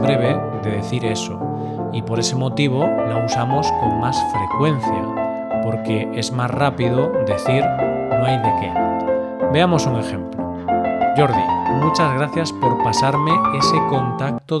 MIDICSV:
0, 0, Header, 1, 2, 480
1, 0, Start_track
1, 0, Tempo, 376176
1, 351, Time_signature, 3, 2, 24, 8
1, 2750, Tempo, 342270
1, 4670, Tempo, 331309
1, 9950, Tempo, 320684
1, 15230, Tempo, 326442
1, 20653, End_track
2, 0, Start_track
2, 0, Title_t, "Upright piano"
2, 0, Program_c, 0, 0
2, 0, Note_on_c, 0, 33, 52
2, 0, Note_on_c, 0, 45, 48
2, 0, Note_on_c, 0, 55, 38
2, 0, Note_on_c, 0, 57, 38
2, 0, Note_on_c, 0, 64, 36
2, 68, Note_on_c, 0, 76, 72
2, 128, Control_c, 0, 64, 127
2, 297, Note_off_c, 0, 55, 0
2, 302, Note_off_c, 0, 57, 0
2, 307, Note_off_c, 0, 64, 0
2, 308, Note_on_c, 0, 74, 66
2, 330, Note_off_c, 0, 76, 0
2, 331, Note_off_c, 0, 45, 0
2, 332, Note_off_c, 0, 33, 0
2, 340, Note_on_c, 0, 38, 49
2, 341, Note_on_c, 0, 26, 46
2, 363, Control_c, 0, 64, 0
2, 651, Control_c, 0, 64, 127
2, 816, Note_off_c, 0, 26, 0
2, 816, Note_off_c, 0, 38, 0
2, 838, Note_on_c, 0, 53, 38
2, 843, Note_on_c, 0, 57, 37
2, 846, Note_on_c, 0, 65, 41
2, 1277, Note_off_c, 0, 53, 0
2, 1280, Note_off_c, 0, 57, 0
2, 1282, Note_off_c, 0, 65, 0
2, 1321, Note_on_c, 0, 53, 37
2, 1326, Note_on_c, 0, 57, 40
2, 1330, Note_on_c, 0, 65, 41
2, 1347, Control_c, 0, 64, 0
2, 1750, Note_off_c, 0, 53, 0
2, 1753, Note_off_c, 0, 57, 0
2, 1755, Note_off_c, 0, 65, 0
2, 1795, Note_on_c, 0, 26, 45
2, 1797, Note_on_c, 0, 38, 52
2, 2085, Control_c, 0, 64, 127
2, 2259, Note_off_c, 0, 26, 0
2, 2260, Note_off_c, 0, 38, 0
2, 2266, Note_on_c, 0, 53, 38
2, 2274, Note_on_c, 0, 57, 37
2, 2278, Note_on_c, 0, 65, 41
2, 2698, Note_off_c, 0, 53, 0
2, 2702, Note_off_c, 0, 57, 0
2, 2704, Note_off_c, 0, 65, 0
2, 2740, Note_on_c, 0, 53, 39
2, 2746, Note_on_c, 0, 57, 38
2, 2753, Note_on_c, 0, 65, 42
2, 2763, Control_c, 0, 64, 0
2, 2985, Note_off_c, 0, 74, 0
2, 3195, Note_off_c, 0, 53, 0
2, 3199, Note_off_c, 0, 57, 0
2, 3203, Note_off_c, 0, 65, 0
2, 3248, Note_on_c, 0, 45, 54
2, 3495, Control_c, 0, 64, 127
2, 3676, Note_on_c, 0, 76, 73
2, 3700, Note_off_c, 0, 45, 0
2, 3710, Note_on_c, 0, 57, 38
2, 3715, Note_on_c, 0, 60, 40
2, 3724, Note_on_c, 0, 64, 42
2, 3909, Note_on_c, 0, 74, 67
2, 3937, Note_off_c, 0, 76, 0
2, 4149, Note_on_c, 0, 76, 74
2, 4176, Note_off_c, 0, 74, 0
2, 4211, Control_c, 0, 64, 0
2, 4385, Note_on_c, 0, 79, 72
2, 4414, Note_off_c, 0, 76, 0
2, 4611, Note_off_c, 0, 57, 0
2, 4614, Note_off_c, 0, 60, 0
2, 4618, Note_off_c, 0, 64, 0
2, 4636, Note_on_c, 0, 80, 72
2, 4643, Note_off_c, 0, 79, 0
2, 4670, Note_on_c, 0, 40, 50
2, 4853, Note_on_c, 0, 81, 71
2, 4888, Note_off_c, 0, 80, 0
2, 4924, Control_c, 0, 64, 127
2, 5101, Note_on_c, 0, 80, 69
2, 5118, Note_off_c, 0, 81, 0
2, 5131, Note_off_c, 0, 40, 0
2, 5136, Note_on_c, 0, 59, 39
2, 5143, Note_on_c, 0, 62, 39
2, 5145, Note_on_c, 0, 64, 41
2, 5571, Note_off_c, 0, 80, 0
2, 5593, Note_on_c, 0, 80, 75
2, 5655, Control_c, 0, 64, 0
2, 5855, Note_on_c, 0, 83, 77
2, 5859, Note_off_c, 0, 80, 0
2, 6055, Note_off_c, 0, 59, 0
2, 6058, Note_off_c, 0, 62, 0
2, 6059, Note_off_c, 0, 64, 0
2, 6092, Note_on_c, 0, 84, 77
2, 6105, Note_off_c, 0, 83, 0
2, 6131, Note_on_c, 0, 45, 51
2, 6381, Control_c, 0, 64, 127
2, 6564, Note_on_c, 0, 81, 72
2, 6581, Note_off_c, 0, 84, 0
2, 6586, Note_off_c, 0, 45, 0
2, 6600, Note_on_c, 0, 57, 39
2, 6609, Note_on_c, 0, 60, 37
2, 6610, Note_on_c, 0, 64, 40
2, 7052, Note_on_c, 0, 76, 68
2, 7068, Note_off_c, 0, 81, 0
2, 7103, Control_c, 0, 64, 0
2, 7514, Note_off_c, 0, 57, 0
2, 7519, Note_off_c, 0, 60, 0
2, 7520, Note_off_c, 0, 64, 0
2, 7522, Note_off_c, 0, 76, 0
2, 7543, Note_on_c, 0, 76, 66
2, 7578, Note_on_c, 0, 45, 53
2, 7867, Control_c, 0, 64, 127
2, 8032, Note_off_c, 0, 45, 0
2, 8052, Note_on_c, 0, 57, 40
2, 8058, Note_on_c, 0, 60, 37
2, 8067, Note_on_c, 0, 64, 42
2, 8542, Control_c, 0, 64, 0
2, 8754, Note_off_c, 0, 76, 0
2, 8947, Note_off_c, 0, 57, 0
2, 8950, Note_off_c, 0, 60, 0
2, 8955, Note_off_c, 0, 64, 0
2, 9008, Note_on_c, 0, 41, 51
2, 9247, Control_c, 0, 64, 127
2, 9438, Note_on_c, 0, 72, 68
2, 9457, Note_off_c, 0, 41, 0
2, 9469, Note_on_c, 0, 57, 37
2, 9480, Control_c, 0, 64, 0
2, 9481, Note_on_c, 0, 60, 38
2, 9485, Note_on_c, 0, 65, 44
2, 9671, Note_on_c, 0, 71, 71
2, 9692, Note_off_c, 0, 72, 0
2, 9903, Note_on_c, 0, 72, 76
2, 9931, Note_off_c, 0, 71, 0
2, 10155, Note_on_c, 0, 74, 71
2, 10170, Note_off_c, 0, 72, 0
2, 10370, Note_off_c, 0, 57, 0
2, 10376, Note_off_c, 0, 60, 0
2, 10378, Note_off_c, 0, 65, 0
2, 10381, Note_on_c, 0, 76, 79
2, 10409, Note_off_c, 0, 74, 0
2, 10419, Note_on_c, 0, 36, 50
2, 10623, Note_on_c, 0, 77, 76
2, 10639, Note_off_c, 0, 76, 0
2, 10726, Control_c, 0, 64, 127
2, 10875, Note_on_c, 0, 76, 74
2, 10886, Note_off_c, 0, 77, 0
2, 10887, Note_off_c, 0, 36, 0
2, 10909, Note_on_c, 0, 58, 40
2, 10915, Note_on_c, 0, 60, 39
2, 10921, Note_on_c, 0, 67, 44
2, 11340, Note_off_c, 0, 76, 0
2, 11362, Note_on_c, 0, 76, 80
2, 11415, Control_c, 0, 64, 0
2, 11610, Note_on_c, 0, 79, 80
2, 11624, Note_off_c, 0, 76, 0
2, 11820, Note_off_c, 0, 58, 0
2, 11823, Note_off_c, 0, 60, 0
2, 11826, Note_off_c, 0, 67, 0
2, 11852, Note_on_c, 0, 81, 87
2, 11862, Note_off_c, 0, 79, 0
2, 11883, Note_on_c, 0, 41, 53
2, 12165, Control_c, 0, 64, 127
2, 12324, Note_on_c, 0, 77, 75
2, 12332, Note_off_c, 0, 81, 0
2, 12334, Note_off_c, 0, 41, 0
2, 12352, Note_on_c, 0, 57, 42
2, 12365, Note_on_c, 0, 60, 43
2, 12374, Note_on_c, 0, 64, 47
2, 12800, Note_on_c, 0, 72, 76
2, 12820, Note_off_c, 0, 77, 0
2, 12854, Control_c, 0, 64, 0
2, 13256, Note_off_c, 0, 57, 0
2, 13262, Note_off_c, 0, 60, 0
2, 13262, Note_off_c, 0, 72, 0
2, 13267, Note_off_c, 0, 64, 0
2, 13284, Note_on_c, 0, 72, 74
2, 13321, Note_on_c, 0, 41, 60
2, 13558, Control_c, 0, 64, 127
2, 13777, Note_off_c, 0, 41, 0
2, 13798, Note_on_c, 0, 57, 42
2, 13806, Note_on_c, 0, 60, 44
2, 13813, Note_on_c, 0, 64, 49
2, 14295, Control_c, 0, 64, 0
2, 14505, Note_off_c, 0, 72, 0
2, 14700, Note_off_c, 0, 57, 0
2, 14704, Note_off_c, 0, 60, 0
2, 14707, Note_off_c, 0, 64, 0
2, 14762, Note_on_c, 0, 41, 58
2, 15014, Control_c, 0, 64, 127
2, 15209, Note_on_c, 0, 77, 77
2, 15219, Note_off_c, 0, 41, 0
2, 15243, Note_on_c, 0, 57, 45
2, 15248, Note_on_c, 0, 60, 43
2, 15256, Note_on_c, 0, 65, 48
2, 15448, Note_on_c, 0, 76, 75
2, 15458, Note_off_c, 0, 77, 0
2, 15692, Note_on_c, 0, 77, 86
2, 15701, Note_off_c, 0, 76, 0
2, 15732, Control_c, 0, 64, 0
2, 15944, Note_off_c, 0, 77, 0
2, 15945, Note_on_c, 0, 79, 86
2, 16136, Note_off_c, 0, 57, 0
2, 16138, Note_off_c, 0, 60, 0
2, 16142, Note_off_c, 0, 65, 0
2, 16164, Note_on_c, 0, 81, 95
2, 16183, Note_off_c, 0, 79, 0
2, 16199, Note_on_c, 0, 41, 59
2, 16395, Note_on_c, 0, 82, 83
2, 16409, Note_off_c, 0, 81, 0
2, 16466, Control_c, 0, 64, 127
2, 16644, Note_on_c, 0, 81, 90
2, 16647, Note_off_c, 0, 82, 0
2, 16653, Note_off_c, 0, 41, 0
2, 16676, Note_on_c, 0, 57, 43
2, 16684, Note_on_c, 0, 60, 42
2, 16687, Note_on_c, 0, 65, 47
2, 16880, Note_on_c, 0, 84, 90
2, 16896, Note_off_c, 0, 81, 0
2, 17105, Note_off_c, 0, 84, 0
2, 17127, Note_on_c, 0, 84, 78
2, 17167, Control_c, 0, 64, 0
2, 17579, Note_off_c, 0, 57, 0
2, 17583, Note_off_c, 0, 60, 0
2, 17584, Note_off_c, 0, 65, 0
2, 17618, Note_off_c, 0, 84, 0
2, 17634, Note_on_c, 0, 43, 59
2, 17913, Control_c, 0, 64, 127
2, 18066, Note_on_c, 0, 82, 84
2, 18094, Note_off_c, 0, 43, 0
2, 18102, Note_on_c, 0, 55, 45
2, 18107, Note_on_c, 0, 58, 41
2, 18114, Note_on_c, 0, 62, 45
2, 18320, Note_on_c, 0, 81, 79
2, 18332, Note_off_c, 0, 82, 0
2, 18572, Note_on_c, 0, 82, 84
2, 18585, Note_off_c, 0, 81, 0
2, 18613, Control_c, 0, 64, 0
2, 18828, Note_on_c, 0, 84, 85
2, 18830, Note_off_c, 0, 82, 0
2, 19012, Note_off_c, 0, 55, 0
2, 19015, Note_off_c, 0, 58, 0
2, 19019, Note_off_c, 0, 62, 0
2, 19053, Note_on_c, 0, 85, 90
2, 19065, Note_off_c, 0, 84, 0
2, 19091, Note_on_c, 0, 45, 55
2, 19271, Note_on_c, 0, 86, 87
2, 19288, Note_off_c, 0, 85, 0
2, 19336, Control_c, 0, 64, 127
2, 19502, Note_on_c, 0, 85, 86
2, 19520, Note_off_c, 0, 86, 0
2, 19529, Note_off_c, 0, 45, 0
2, 19543, Note_on_c, 0, 52, 41
2, 19546, Note_on_c, 0, 57, 42
2, 19547, Note_on_c, 0, 67, 47
2, 19744, Note_on_c, 0, 81, 77
2, 19764, Note_off_c, 0, 85, 0
2, 19997, Note_on_c, 0, 79, 67
2, 20012, Note_off_c, 0, 81, 0
2, 20049, Control_c, 0, 64, 0
2, 20459, Note_off_c, 0, 52, 0
2, 20461, Note_off_c, 0, 57, 0
2, 20461, Note_off_c, 0, 67, 0
2, 20497, Note_off_c, 0, 79, 0
2, 20507, Note_on_c, 0, 46, 54
2, 20653, Note_off_c, 0, 46, 0
2, 20653, End_track
0, 0, End_of_file